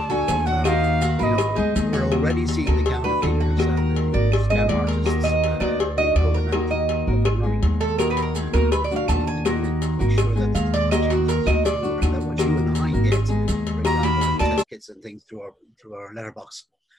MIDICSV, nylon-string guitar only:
0, 0, Header, 1, 3, 480
1, 0, Start_track
1, 0, Key_signature, -6, "minor"
1, 0, Tempo, 366300
1, 861, Time_signature, 4, 2, 24, 8
1, 19184, End_track
2, 0, Start_track
2, 0, Title_t, "Nylon-string guitar"
2, 0, Program_c, 0, 24
2, 125, Note_on_c, 0, 66, 88
2, 142, Note_on_c, 0, 62, 78
2, 148, Note_on_c, 0, 57, 68
2, 358, Note_off_c, 0, 57, 0
2, 362, Note_off_c, 0, 62, 0
2, 363, Note_off_c, 0, 66, 0
2, 365, Note_on_c, 0, 50, 53
2, 374, Note_on_c, 0, 57, 59
2, 377, Note_on_c, 0, 62, 62
2, 389, Note_on_c, 0, 66, 61
2, 842, Note_off_c, 0, 66, 0
2, 843, Note_on_c, 0, 51, 87
2, 844, Note_off_c, 0, 50, 0
2, 848, Note_off_c, 0, 57, 0
2, 850, Note_off_c, 0, 62, 0
2, 850, Note_on_c, 0, 58, 90
2, 853, Note_on_c, 0, 63, 89
2, 858, Note_on_c, 0, 66, 96
2, 869, Note_on_c, 0, 70, 89
2, 1537, Note_off_c, 0, 70, 0
2, 1548, Note_off_c, 0, 66, 0
2, 1553, Note_on_c, 0, 70, 70
2, 1558, Note_off_c, 0, 63, 0
2, 1563, Note_off_c, 0, 51, 0
2, 1563, Note_on_c, 0, 66, 68
2, 1567, Note_off_c, 0, 58, 0
2, 1574, Note_on_c, 0, 63, 71
2, 1581, Note_on_c, 0, 58, 68
2, 1796, Note_off_c, 0, 63, 0
2, 1798, Note_off_c, 0, 58, 0
2, 1798, Note_off_c, 0, 70, 0
2, 1803, Note_off_c, 0, 66, 0
2, 2036, Note_on_c, 0, 68, 90
2, 2048, Note_on_c, 0, 63, 76
2, 2052, Note_on_c, 0, 59, 66
2, 2060, Note_on_c, 0, 56, 69
2, 2270, Note_off_c, 0, 56, 0
2, 2278, Note_off_c, 0, 59, 0
2, 2280, Note_off_c, 0, 68, 0
2, 2285, Note_on_c, 0, 56, 51
2, 2286, Note_off_c, 0, 63, 0
2, 2294, Note_on_c, 0, 59, 51
2, 2299, Note_on_c, 0, 63, 61
2, 2306, Note_on_c, 0, 68, 60
2, 2761, Note_on_c, 0, 51, 89
2, 2763, Note_off_c, 0, 63, 0
2, 2765, Note_off_c, 0, 56, 0
2, 2769, Note_off_c, 0, 59, 0
2, 2774, Note_on_c, 0, 58, 78
2, 2775, Note_off_c, 0, 68, 0
2, 2778, Note_on_c, 0, 63, 85
2, 2780, Note_on_c, 0, 66, 83
2, 2787, Note_on_c, 0, 70, 83
2, 3465, Note_off_c, 0, 70, 0
2, 3474, Note_off_c, 0, 66, 0
2, 3479, Note_off_c, 0, 63, 0
2, 3481, Note_on_c, 0, 70, 69
2, 3484, Note_off_c, 0, 51, 0
2, 3490, Note_off_c, 0, 58, 0
2, 3490, Note_on_c, 0, 66, 68
2, 3495, Note_on_c, 0, 63, 68
2, 3504, Note_on_c, 0, 58, 56
2, 3721, Note_off_c, 0, 66, 0
2, 3723, Note_off_c, 0, 70, 0
2, 3724, Note_off_c, 0, 58, 0
2, 3726, Note_off_c, 0, 63, 0
2, 3978, Note_on_c, 0, 66, 73
2, 3985, Note_on_c, 0, 62, 71
2, 3998, Note_on_c, 0, 57, 68
2, 4196, Note_off_c, 0, 57, 0
2, 4200, Note_off_c, 0, 62, 0
2, 4203, Note_on_c, 0, 50, 60
2, 4211, Note_on_c, 0, 57, 56
2, 4212, Note_off_c, 0, 66, 0
2, 4215, Note_on_c, 0, 62, 56
2, 4227, Note_on_c, 0, 66, 56
2, 4676, Note_off_c, 0, 50, 0
2, 4678, Note_on_c, 0, 51, 91
2, 4682, Note_on_c, 0, 58, 80
2, 4684, Note_off_c, 0, 66, 0
2, 4687, Note_off_c, 0, 57, 0
2, 4691, Note_off_c, 0, 62, 0
2, 4692, Note_on_c, 0, 63, 78
2, 4699, Note_on_c, 0, 66, 95
2, 4706, Note_on_c, 0, 70, 85
2, 5387, Note_off_c, 0, 70, 0
2, 5394, Note_off_c, 0, 66, 0
2, 5403, Note_off_c, 0, 51, 0
2, 5403, Note_on_c, 0, 70, 71
2, 5405, Note_off_c, 0, 58, 0
2, 5405, Note_off_c, 0, 63, 0
2, 5410, Note_on_c, 0, 66, 69
2, 5420, Note_on_c, 0, 63, 73
2, 5423, Note_on_c, 0, 58, 63
2, 5641, Note_off_c, 0, 63, 0
2, 5644, Note_off_c, 0, 58, 0
2, 5646, Note_off_c, 0, 70, 0
2, 5649, Note_off_c, 0, 66, 0
2, 5892, Note_on_c, 0, 68, 73
2, 5898, Note_on_c, 0, 63, 69
2, 5909, Note_on_c, 0, 59, 68
2, 5911, Note_on_c, 0, 56, 61
2, 6108, Note_off_c, 0, 56, 0
2, 6113, Note_off_c, 0, 59, 0
2, 6120, Note_off_c, 0, 63, 0
2, 6124, Note_on_c, 0, 56, 55
2, 6127, Note_off_c, 0, 68, 0
2, 6129, Note_on_c, 0, 59, 55
2, 6136, Note_on_c, 0, 63, 62
2, 6143, Note_on_c, 0, 68, 63
2, 6603, Note_off_c, 0, 63, 0
2, 6607, Note_off_c, 0, 56, 0
2, 6609, Note_off_c, 0, 59, 0
2, 6609, Note_on_c, 0, 51, 80
2, 6613, Note_on_c, 0, 58, 75
2, 6617, Note_off_c, 0, 68, 0
2, 6619, Note_on_c, 0, 63, 83
2, 6621, Note_on_c, 0, 66, 92
2, 6629, Note_on_c, 0, 70, 89
2, 7327, Note_off_c, 0, 70, 0
2, 7330, Note_off_c, 0, 51, 0
2, 7332, Note_off_c, 0, 58, 0
2, 7335, Note_off_c, 0, 63, 0
2, 7337, Note_off_c, 0, 66, 0
2, 7343, Note_on_c, 0, 70, 81
2, 7351, Note_on_c, 0, 66, 73
2, 7357, Note_on_c, 0, 63, 71
2, 7367, Note_on_c, 0, 58, 64
2, 7577, Note_off_c, 0, 70, 0
2, 7578, Note_off_c, 0, 66, 0
2, 7579, Note_off_c, 0, 58, 0
2, 7581, Note_off_c, 0, 63, 0
2, 7821, Note_on_c, 0, 66, 75
2, 7838, Note_on_c, 0, 62, 74
2, 7842, Note_on_c, 0, 57, 67
2, 8056, Note_off_c, 0, 66, 0
2, 8064, Note_off_c, 0, 57, 0
2, 8065, Note_off_c, 0, 62, 0
2, 8071, Note_on_c, 0, 50, 45
2, 8080, Note_on_c, 0, 57, 63
2, 8088, Note_on_c, 0, 62, 57
2, 8095, Note_on_c, 0, 66, 59
2, 8542, Note_off_c, 0, 50, 0
2, 8546, Note_off_c, 0, 57, 0
2, 8550, Note_off_c, 0, 62, 0
2, 8551, Note_on_c, 0, 51, 78
2, 8554, Note_off_c, 0, 66, 0
2, 8557, Note_on_c, 0, 58, 81
2, 8562, Note_on_c, 0, 63, 80
2, 8571, Note_on_c, 0, 66, 91
2, 8578, Note_on_c, 0, 70, 82
2, 9257, Note_off_c, 0, 70, 0
2, 9260, Note_off_c, 0, 66, 0
2, 9262, Note_off_c, 0, 51, 0
2, 9265, Note_off_c, 0, 58, 0
2, 9268, Note_off_c, 0, 63, 0
2, 9273, Note_on_c, 0, 70, 72
2, 9276, Note_on_c, 0, 66, 70
2, 9290, Note_on_c, 0, 63, 61
2, 9294, Note_on_c, 0, 58, 64
2, 9502, Note_off_c, 0, 63, 0
2, 9503, Note_off_c, 0, 70, 0
2, 9504, Note_off_c, 0, 66, 0
2, 9508, Note_off_c, 0, 58, 0
2, 9738, Note_on_c, 0, 68, 75
2, 9749, Note_on_c, 0, 63, 63
2, 9754, Note_on_c, 0, 59, 70
2, 9760, Note_on_c, 0, 56, 60
2, 9965, Note_off_c, 0, 56, 0
2, 9974, Note_off_c, 0, 59, 0
2, 9976, Note_off_c, 0, 68, 0
2, 9980, Note_on_c, 0, 56, 54
2, 9981, Note_off_c, 0, 63, 0
2, 9990, Note_on_c, 0, 59, 53
2, 9997, Note_on_c, 0, 63, 58
2, 10004, Note_on_c, 0, 68, 57
2, 10455, Note_on_c, 0, 51, 75
2, 10457, Note_off_c, 0, 56, 0
2, 10458, Note_off_c, 0, 63, 0
2, 10462, Note_off_c, 0, 59, 0
2, 10465, Note_on_c, 0, 58, 80
2, 10469, Note_off_c, 0, 68, 0
2, 10474, Note_on_c, 0, 63, 88
2, 10475, Note_on_c, 0, 66, 76
2, 10477, Note_on_c, 0, 70, 83
2, 11171, Note_off_c, 0, 70, 0
2, 11174, Note_off_c, 0, 51, 0
2, 11180, Note_off_c, 0, 58, 0
2, 11184, Note_off_c, 0, 63, 0
2, 11185, Note_off_c, 0, 66, 0
2, 11187, Note_on_c, 0, 70, 82
2, 11199, Note_on_c, 0, 66, 77
2, 11205, Note_on_c, 0, 63, 70
2, 11211, Note_on_c, 0, 58, 66
2, 11420, Note_off_c, 0, 70, 0
2, 11422, Note_off_c, 0, 58, 0
2, 11426, Note_off_c, 0, 66, 0
2, 11429, Note_off_c, 0, 63, 0
2, 11677, Note_on_c, 0, 66, 81
2, 11690, Note_on_c, 0, 62, 71
2, 11698, Note_on_c, 0, 57, 59
2, 11898, Note_off_c, 0, 57, 0
2, 11905, Note_off_c, 0, 66, 0
2, 11910, Note_on_c, 0, 50, 54
2, 11912, Note_off_c, 0, 62, 0
2, 11914, Note_on_c, 0, 57, 57
2, 11927, Note_on_c, 0, 62, 58
2, 11931, Note_on_c, 0, 66, 58
2, 12376, Note_off_c, 0, 50, 0
2, 12378, Note_on_c, 0, 51, 78
2, 12379, Note_off_c, 0, 66, 0
2, 12382, Note_on_c, 0, 58, 83
2, 12384, Note_off_c, 0, 57, 0
2, 12390, Note_off_c, 0, 62, 0
2, 12394, Note_on_c, 0, 63, 87
2, 12395, Note_on_c, 0, 66, 90
2, 12400, Note_on_c, 0, 70, 92
2, 13076, Note_off_c, 0, 70, 0
2, 13080, Note_off_c, 0, 66, 0
2, 13090, Note_off_c, 0, 63, 0
2, 13091, Note_on_c, 0, 70, 78
2, 13094, Note_off_c, 0, 58, 0
2, 13095, Note_off_c, 0, 51, 0
2, 13095, Note_on_c, 0, 66, 74
2, 13106, Note_on_c, 0, 63, 64
2, 13110, Note_on_c, 0, 58, 61
2, 13332, Note_off_c, 0, 70, 0
2, 13334, Note_off_c, 0, 63, 0
2, 13334, Note_off_c, 0, 66, 0
2, 13341, Note_off_c, 0, 58, 0
2, 13569, Note_on_c, 0, 68, 88
2, 13580, Note_on_c, 0, 59, 75
2, 13580, Note_on_c, 0, 63, 72
2, 13591, Note_on_c, 0, 56, 64
2, 13799, Note_off_c, 0, 56, 0
2, 13808, Note_off_c, 0, 59, 0
2, 13811, Note_off_c, 0, 68, 0
2, 13814, Note_on_c, 0, 56, 55
2, 13816, Note_off_c, 0, 63, 0
2, 13824, Note_on_c, 0, 59, 54
2, 13832, Note_on_c, 0, 63, 62
2, 13834, Note_on_c, 0, 68, 54
2, 14293, Note_off_c, 0, 56, 0
2, 14298, Note_off_c, 0, 59, 0
2, 14298, Note_off_c, 0, 63, 0
2, 14302, Note_off_c, 0, 68, 0
2, 14304, Note_on_c, 0, 51, 71
2, 14307, Note_on_c, 0, 58, 79
2, 14314, Note_on_c, 0, 63, 83
2, 14316, Note_on_c, 0, 66, 89
2, 14326, Note_on_c, 0, 70, 88
2, 14997, Note_off_c, 0, 70, 0
2, 15007, Note_off_c, 0, 66, 0
2, 15013, Note_on_c, 0, 70, 84
2, 15016, Note_off_c, 0, 63, 0
2, 15017, Note_off_c, 0, 51, 0
2, 15019, Note_off_c, 0, 58, 0
2, 15023, Note_on_c, 0, 66, 77
2, 15031, Note_on_c, 0, 63, 70
2, 15037, Note_on_c, 0, 58, 62
2, 15252, Note_off_c, 0, 70, 0
2, 15257, Note_off_c, 0, 66, 0
2, 15259, Note_off_c, 0, 58, 0
2, 15259, Note_off_c, 0, 63, 0
2, 15497, Note_on_c, 0, 66, 77
2, 15507, Note_on_c, 0, 62, 72
2, 15523, Note_on_c, 0, 57, 68
2, 15729, Note_off_c, 0, 57, 0
2, 15733, Note_off_c, 0, 62, 0
2, 15733, Note_off_c, 0, 66, 0
2, 15737, Note_on_c, 0, 50, 53
2, 15744, Note_on_c, 0, 57, 59
2, 15749, Note_on_c, 0, 62, 59
2, 15761, Note_on_c, 0, 66, 61
2, 16213, Note_off_c, 0, 50, 0
2, 16216, Note_off_c, 0, 57, 0
2, 16216, Note_on_c, 0, 51, 89
2, 16217, Note_off_c, 0, 66, 0
2, 16219, Note_off_c, 0, 62, 0
2, 16224, Note_on_c, 0, 58, 78
2, 16229, Note_on_c, 0, 63, 85
2, 16233, Note_on_c, 0, 66, 79
2, 16235, Note_on_c, 0, 70, 86
2, 16924, Note_off_c, 0, 70, 0
2, 16932, Note_off_c, 0, 51, 0
2, 16934, Note_off_c, 0, 66, 0
2, 16936, Note_off_c, 0, 58, 0
2, 16938, Note_off_c, 0, 63, 0
2, 16940, Note_on_c, 0, 70, 75
2, 16949, Note_on_c, 0, 66, 62
2, 16954, Note_on_c, 0, 63, 70
2, 16960, Note_on_c, 0, 58, 64
2, 17167, Note_off_c, 0, 63, 0
2, 17174, Note_off_c, 0, 58, 0
2, 17174, Note_off_c, 0, 70, 0
2, 17177, Note_off_c, 0, 66, 0
2, 17410, Note_on_c, 0, 68, 84
2, 17421, Note_on_c, 0, 63, 75
2, 17423, Note_on_c, 0, 59, 72
2, 17433, Note_on_c, 0, 56, 65
2, 17647, Note_off_c, 0, 56, 0
2, 17648, Note_off_c, 0, 68, 0
2, 17654, Note_off_c, 0, 63, 0
2, 17655, Note_off_c, 0, 59, 0
2, 17663, Note_on_c, 0, 56, 55
2, 17673, Note_on_c, 0, 59, 53
2, 17681, Note_on_c, 0, 63, 49
2, 17689, Note_on_c, 0, 68, 55
2, 18134, Note_off_c, 0, 56, 0
2, 18134, Note_off_c, 0, 63, 0
2, 18137, Note_on_c, 0, 51, 78
2, 18139, Note_off_c, 0, 59, 0
2, 18147, Note_off_c, 0, 68, 0
2, 18147, Note_on_c, 0, 58, 91
2, 18150, Note_on_c, 0, 63, 83
2, 18155, Note_on_c, 0, 66, 91
2, 18847, Note_off_c, 0, 66, 0
2, 18850, Note_off_c, 0, 51, 0
2, 18855, Note_off_c, 0, 58, 0
2, 18857, Note_off_c, 0, 63, 0
2, 18857, Note_on_c, 0, 70, 79
2, 18863, Note_on_c, 0, 66, 73
2, 18878, Note_on_c, 0, 63, 70
2, 18882, Note_on_c, 0, 58, 57
2, 19091, Note_off_c, 0, 58, 0
2, 19091, Note_off_c, 0, 70, 0
2, 19093, Note_off_c, 0, 66, 0
2, 19098, Note_off_c, 0, 63, 0
2, 19184, End_track
3, 0, Start_track
3, 0, Title_t, "Muted nylon-string guitar strokes"
3, 1802, Note_on_c, 9, 29, 55
3, 1933, Note_off_c, 9, 29, 0
3, 3729, Note_on_c, 9, 29, 52
3, 3860, Note_off_c, 9, 29, 0
3, 5645, Note_on_c, 9, 29, 55
3, 5776, Note_off_c, 9, 29, 0
3, 7584, Note_on_c, 9, 29, 59
3, 7715, Note_off_c, 9, 29, 0
3, 9512, Note_on_c, 9, 29, 59
3, 9643, Note_off_c, 9, 29, 0
3, 11428, Note_on_c, 9, 29, 56
3, 11559, Note_off_c, 9, 29, 0
3, 13344, Note_on_c, 9, 29, 58
3, 13475, Note_off_c, 9, 29, 0
3, 15264, Note_on_c, 9, 29, 59
3, 15396, Note_off_c, 9, 29, 0
3, 17179, Note_on_c, 9, 29, 61
3, 17310, Note_off_c, 9, 29, 0
3, 19097, Note_on_c, 9, 29, 65
3, 19184, Note_off_c, 9, 29, 0
3, 19184, End_track
0, 0, End_of_file